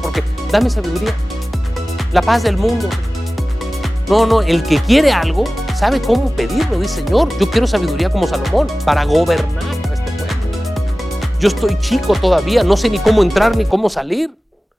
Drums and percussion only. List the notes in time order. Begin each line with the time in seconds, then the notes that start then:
0.03 closed hi-hat, cabasa
0.15 kick, clap, closed hi-hat, cabasa
0.26 closed hi-hat, cabasa
0.38 open hi-hat
0.49 cross-stick, closed hi-hat, cabasa
0.61 kick, closed hi-hat, cabasa
0.73 closed hi-hat, cabasa
0.84 cross-stick, open hi-hat
0.96 closed hi-hat, cabasa
1.07 kick, clap, closed hi-hat, cabasa
1.19 closed hi-hat, cabasa
1.30 open hi-hat
1.42 closed hi-hat, cabasa
1.53 kick, closed hi-hat, cabasa
1.65 clap, closed hi-hat, cabasa
1.76 cross-stick, open hi-hat
1.88 open hi-hat, cabasa
1.99 kick, clap, closed hi-hat, cabasa
2.11 closed hi-hat, cabasa
2.23 open hi-hat
2.34 cross-stick, closed hi-hat, cabasa
2.46 kick, closed hi-hat, cabasa
2.57 closed hi-hat, cabasa
2.69 cross-stick, open hi-hat
2.80 closed hi-hat, cabasa
2.92 kick, clap, closed hi-hat, cabasa
3.03 clap, closed hi-hat, cabasa
3.15 open hi-hat
3.26 closed hi-hat, cabasa
3.38 kick, closed hi-hat, cabasa
3.50 clap, closed hi-hat, cabasa
3.61 cross-stick, open hi-hat
3.73 closed hi-hat, cabasa
3.84 kick, clap, closed hi-hat, cabasa
3.96 closed hi-hat, cabasa
4.07 open hi-hat
4.19 cross-stick, closed hi-hat, cabasa
4.30 kick, closed hi-hat, cabasa
4.42 closed hi-hat, cabasa
4.53 cross-stick, open hi-hat
4.65 closed hi-hat, cabasa
4.76 kick, clap, closed hi-hat, cabasa
4.88 closed hi-hat, cabasa
5.00 open hi-hat
5.11 closed hi-hat, cabasa
5.23 kick, closed hi-hat, cabasa
5.34 closed hi-hat, cabasa
5.46 cross-stick, open hi-hat
5.57 closed hi-hat, cabasa
5.69 kick, clap, closed hi-hat, cabasa
5.80 closed hi-hat, cabasa
5.92 open hi-hat
6.03 cross-stick, closed hi-hat, cabasa
6.15 kick, closed hi-hat, cabasa
6.26 closed hi-hat, cabasa
6.38 cross-stick, open hi-hat
6.50 closed hi-hat, cabasa
6.61 kick, clap, closed hi-hat, cabasa
6.73 clap, closed hi-hat, cabasa
6.84 open hi-hat
6.96 closed hi-hat, cabasa
7.07 kick, closed hi-hat, cabasa
7.19 clap, closed hi-hat, cabasa
7.30 cross-stick, open hi-hat
7.42 closed hi-hat, cabasa
7.53 kick, clap, closed hi-hat, cabasa
7.65 closed hi-hat, cabasa
7.76 open hi-hat
7.88 cross-stick, closed hi-hat, cabasa
7.99 kick, closed hi-hat, cabasa
8.11 closed hi-hat, cabasa
8.23 cross-stick, open hi-hat
8.34 closed hi-hat, cabasa
8.46 kick, clap, closed hi-hat, cabasa
8.57 closed hi-hat, cabasa
8.69 open hi-hat
8.80 closed hi-hat, cabasa
8.92 kick, closed hi-hat, cabasa
9.03 closed hi-hat, cabasa
9.15 cross-stick, open hi-hat
9.26 open hi-hat, cabasa
9.38 kick, clap, closed hi-hat, cabasa
9.49 closed hi-hat, cabasa
9.61 open hi-hat
9.72 cross-stick, closed hi-hat, cabasa
9.84 kick, closed hi-hat, cabasa
9.96 closed hi-hat, cabasa
10.07 cross-stick, open hi-hat
10.19 closed hi-hat, cabasa
10.30 kick, clap, closed hi-hat, cabasa
10.42 clap, closed hi-hat, cabasa
10.53 open hi-hat
10.65 closed hi-hat, cabasa
10.76 kick, closed hi-hat, cabasa
10.88 clap, closed hi-hat, cabasa
10.99 cross-stick, open hi-hat
11.11 closed hi-hat, cabasa
11.23 kick, clap, closed hi-hat, cabasa
11.34 closed hi-hat, cabasa
11.46 open hi-hat
11.57 cross-stick, closed hi-hat, cabasa
11.69 kick, closed hi-hat, cabasa
11.80 closed hi-hat, cabasa
11.92 cross-stick, open hi-hat
12.03 closed hi-hat, cabasa
12.15 kick, clap, closed hi-hat, cabasa
12.26 closed hi-hat, cabasa
12.38 open hi-hat
12.50 closed hi-hat, cabasa
12.61 kick, closed hi-hat, cabasa
12.73 closed hi-hat, cabasa
12.84 cross-stick, open hi-hat
12.96 closed hi-hat, cabasa
13.07 kick, clap, closed hi-hat, cabasa
13.19 closed hi-hat, cabasa
13.30 open hi-hat
13.42 cross-stick, closed hi-hat, cabasa
13.53 kick, closed hi-hat, cabasa
13.65 closed hi-hat, cabasa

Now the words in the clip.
porque dame sabiduría. La paz del mundo, Señor. No, no, el que quiere algo sabe cómo pedirlo. Dice, Señor, yo quiero sabiduría como Salomón para gobernar este pueblo. Yo estoy chico todavía, no sé ni cómo entrar ni cómo salir.